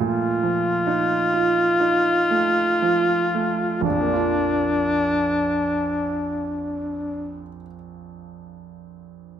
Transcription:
Already playing: grand piano F3 A3 D#4 F4
0.00 grand piano A#2, alto saxophone F4
0.43 grand piano F3
0.87 grand piano D#4
1.34 grand piano F4
1.80 grand piano D#4
2.31 grand piano A3
2.82 grand piano F3
3.34 grand piano A3
3.81 grand piano A#1, alto saxophone D4
3.88 grand piano F2
3.95 grand piano F3
4.01 grand piano A#3
4.07 grand piano D4
4.13 grand piano F4

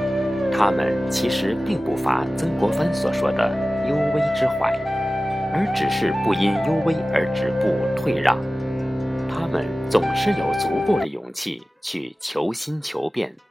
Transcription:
Already playing: harmonium C2 G2, glass harmonica E4, native american-style wooden flute D5
0.33 native american-style wooden flute C5
1.79 harmonium C2 G2
2.68 native american-style wooden flute D5
3.53 native american-style wooden flute E5
4.85 native american-style wooden flute G5
5.65 native american-style wooden flute G5
6.14 native american-style wooden flute A5
6.32 native american-style wooden flute G5
6.45 native american-style wooden flute G5
6.56 native american-style wooden flute E5
6.68 native american-style wooden flute D5
6.82 native american-style wooden flute C5
9.41 glass harmonica G4
10.02 native american-style wooden flute G5
11.01 native american-style wooden flute E5

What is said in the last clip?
他们其实并不乏曾国藩所说的忧危之怀，而只是不因忧危而止步退让。他们总是有足够的勇气去求新求变，